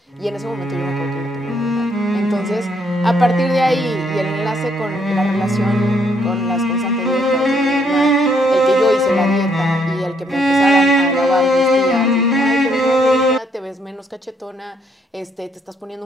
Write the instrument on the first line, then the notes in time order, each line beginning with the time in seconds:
cello
0.11 C#3
1.48 A#3
1.93 G#3
2.37 F#3
2.80 F3
3.66 D#3
4.95 G3
5.36 A#2 G#3
6.19 A#3
7.05 C4
7.45 C#4
7.86 D4
8.26 C4
9.10 G3
9.51 E3
10.31 C#4
11.13 C4
11.92 A#3
12.31 C#4
12.71 C4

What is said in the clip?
y en ese momento yo me acuerdo que lo tomé muy mal. Entonces, a partir de ahí, y el enlace con la relación con las constantes dietas de mi mamá, el que yo hice la dieta y el que me empezaran a alabar mis tías de que, ay, te ves más bonita, te ves menos cachetona, este, te estás poniendo